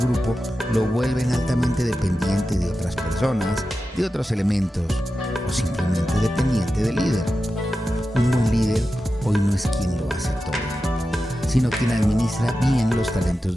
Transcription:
Already playing: tine electric piano F#3 F#4 A4 E5
0.00 shaker
0.13 fingered electric bass B1, tine electric piano B3 F#4 C#5 D5, kick, shaker
0.44 shaker
0.59 tine electric piano B3 F#4 C#5 D5, cross-stick, shaker
0.74 shaker
1.03 fingered electric bass D2, cross-stick, shaker
1.19 shaker
1.32 fingered electric bass E2, tine electric piano E3 E4 G4 D5, kick, shaker
1.63 kick, cross-stick, shaker
1.79 shaker
1.93 fingered electric bass D2, cross-stick, shaker
2.21 fingered electric bass A1, tine electric piano A3 A4 C#5 E5, kick, cross-stick, shaker
2.38 shaker
2.52 fingered electric bass A1, kick, shaker
2.82 shaker
2.97 tine electric piano A3 A4 C#5 E5, kick, cross-stick, shaker
3.11 shaker
3.40 fingered electric bass F#1, tine electric piano F#3 F#4 A4 E5, cross-stick, shaker
3.57 cross-stick, shaker
3.71 kick, snare
4.88 fingered electric bass B1, tine electric piano B3 F#4 C#5 D5, kick, shaker
5.06 shaker
5.18 tine electric piano B3 F#4 C#5 D5
5.36 cross-stick, shaker
5.49 kick, shaker
5.65 tine electric piano C#5 E5, shaker
5.79 fingered electric bass D2, tine electric piano D5 F#5, cross-stick
5.95 tine electric piano B4 D5, shaker
6.07 fingered electric bass E2, tine electric piano E3 E4 G4 C#5, kick, shaker
6.16 tine electric piano D5
6.25 shaker
6.38 kick, cross-stick, shaker
6.55 mid tom, shaker
6.68 fingered electric bass D2, kick, shaker
6.84 mid tom, shaker
6.96 fingered electric bass A1, tine electric piano A3 A4 C#5 E5, cross-stick
7.13 shaker
7.27 fingered electric bass A1, kick, shaker
7.44 shaker
7.56 tine electric piano A3 A4 B4 E5
7.64 tine electric piano C#5
7.73 cross-stick, shaker
7.87 kick, shaker
8.03 shaker
8.15 fingered electric bass F#1, tine electric piano F#3 F#4 A4 E5, cross-stick
8.32 cross-stick, shaker
8.46 fingered electric bass F#1, kick, shaker
8.62 shaker
8.76 kick, open hi-hat, shaker
8.92 mid tom, shaker
9.05 kick, shaker
9.22 mid tom, shaker
9.35 cross-stick
9.51 shaker
9.64 fingered electric bass B1, tine electric piano B3 F#4 C#5 D5, kick, shaker
9.81 shaker
10.11 cross-stick, shaker
10.24 tine electric piano D5 F#5, kick, shaker
10.41 tine electric piano F#5 A5, shaker
10.54 fingered electric bass D2, tine electric piano B5, cross-stick, clap
10.70 tine electric piano D5 F#5, shaker
10.82 fingered electric bass E2, tine electric piano E3 E4 G4 D5, kick, shaker
11.00 shaker
11.13 kick, cross-stick, open hi-hat, shaker
11.30 mid tom, shaker
11.43 fingered electric bass D2, kick, shaker
11.59 mid tom, shaker
11.72 fingered electric bass A1, tine electric piano A3 A4 C#5 E5, cross-stick, clap
11.89 shaker
12.02 fingered electric bass A1, kick, shaker
12.19 tine electric piano A5 C#6, shaker
12.32 tine electric piano G5 B5, shaker
12.48 tine electric piano F#5 A5, cross-stick, shaker
12.62 tine electric piano F#5, kick, shaker
12.78 tine electric piano C#5 E5, shaker
12.90 fingered electric bass F#1, tine electric piano F#3 F#4 A4 E5, cross-stick, shaker
13.08 cross-stick, shaker
13.21 fingered electric bass F#1, kick, shaker

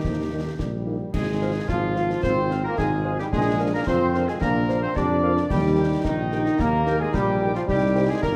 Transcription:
Already playing: euphonium D#3, trumpet section D#4, woodwind section G4
0.04 tuba D#2, trombone section F3, concert bass drum, snare
0.32 trombone section D#3, french horn section G3 A#3 D#4
0.59 tuba A#1, trombone section G3, concert bass drum, snare
0.86 french horn section G3 A#3 D#4
1.13 tuba G#1, trombone section G#3, woodwind section G#4, flute section G#5, concert bass drum, snare, crash
1.42 french horn section F4 C5, trumpet section F5
1.68 tuba G#1, trombone section F3, woodwind section F4, euphonium F4, flute section F5, concert bass drum, snare
1.95 french horn section F4 C5, trumpet section F5, snare
2.10 snare
2.23 tuba G#1, trombone section C4, woodwind section C5, flute section C6, concert bass drum, snare
2.50 french horn section F4 C5, trumpet section F5, snare
2.64 trombone section A#3, woodwind section A#4, flute section A#5
2.78 tuba G#1, trombone section G#3, euphonium D#4, woodwind section G#4, flute section G#5, concert bass drum, snare
3.04 french horn section F4 C5, trumpet section F5
3.19 trombone section G3, woodwind section G4, flute section G5, snare
3.31 tuba A#1, trombone section G#3, euphonium D4, woodwind section G#4, flute section G#5, concert bass drum, snare
3.59 french horn section D4 A#4 C5, trumpet section F5
3.74 trombone section A#3, woodwind section A#4, flute section A#5
3.86 tuba F2, trombone section C4, euphonium F4, woodwind section C5, flute section C6, concert bass drum, snare
4.14 french horn section D4 A#4 C5, trumpet section F5, snare
4.27 trombone section G#3, woodwind section G#4, flute section G#5, snare
4.41 tuba A#1, trombone section A#3, euphonium D4, woodwind section A#4, flute section A#5, concert bass drum, snare
4.68 french horn section D4 A#4 C5, trumpet section F5, snare
4.82 trombone section C4, woodwind section C5, flute section C6
4.95 tuba F2, trombone section D4, euphonium G4, woodwind section D5, flute section D6, concert bass drum, snare
5.23 french horn section D4 A#4 C5, euphonium F4, trumpet section F5
5.37 snare
5.50 tuba D#2, trombone section G3, euphonium D#4, woodwind section G4, flute section G5, concert bass drum, snare, crash
5.78 french horn section D#4 G4 A#4, trumpet section G5
6.04 tuba A#1, trombone section D#3, woodwind section D#4, flute section D#5, concert bass drum, snare
6.32 french horn section D#4 G4 A#4, trumpet section G5, snare
6.46 snare
6.58 tuba D#2, trombone section A#3, woodwind section A#4, flute section A#5, concert bass drum, snare
6.87 french horn section D#4 G4 A#4, trumpet section G5, snare
7.00 trombone section G#3, woodwind section G#4, flute section G#5
7.12 tuba A#1, trombone section G3, euphonium G4, woodwind section G4, flute section G5, concert bass drum, snare
7.41 french horn section D#4 G4 A#4, trumpet section G5
7.55 trombone section F3, woodwind section F4, flute section F5, snare
7.67 tuba C2, trombone section G3, euphonium D#4, woodwind section G4, flute section G5, concert bass drum, snare
7.96 french horn section D#4 G4 C5, trumpet section G5
8.08 trombone section G#3, woodwind section G#4, flute section G#5
8.22 tuba G1, trombone section A#3, woodwind section A#4, flute section A#5, concert bass drum, snare

